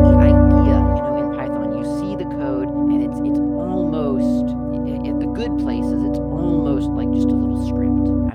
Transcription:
Already playing: B1 F#2 B3 D4 C#5
1.00 B1 F#2 B3

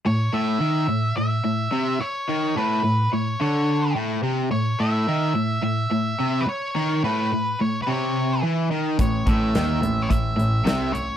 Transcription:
0.06 A2 C#5
0.34 A2 E5
0.61 D#3
0.89 A2
1.17 A2 E5
1.44 A2
1.72 C3
2.01 C#5, muted overdriven electric guitar stroke
2.29 D#3
2.57 A2 B4
2.84 A2
3.13 A2 C#5
3.41 D3 C#5
3.96 A2
4.23 C3
4.51 A2 C#5
4.80 A2 E5
5.08 D#3
5.35 A2
5.63 A2 E5
5.92 A2
6.20 C3
6.41 B4
6.47 C#5, muted overdriven electric guitar stroke
6.76 D#3
7.04 A2 B4
7.33 A2
7.61 A2 C#5
7.82 B4
7.87 C3 C#5
8.43 E3
8.71 D#3
8.99 A1 A2 C#5, kick, closed hi-hat
9.27 A1 A2 E5, kick, closed hi-hat
9.55 D#2 D#3, snare, closed hi-hat
9.82 A1 A2, closed hi-hat
10.02 C#5
10.09 A1 A2 E5, kick, closed hi-hat
10.37 A1 A2, closed hi-hat
10.65 C2 C3, snare, closed hi-hat
10.93 A1 C#5, muted overdriven electric guitar stroke, closed hi-hat

